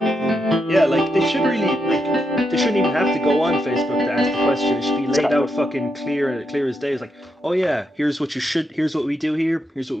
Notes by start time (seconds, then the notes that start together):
Already playing: F3 A3 G4
0.06 C4
0.29 A3
0.52 E3
0.76 D4
0.98 G4
1.21 D4
1.44 C4
1.68 G4
1.91 D4
2.14 C4
2.38 B3
2.61 D4
2.84 G4
3.07 D4
3.30 B3
3.53 G4
3.76 D4
4.00 B3
4.18 B3
4.27 D4
4.34 G4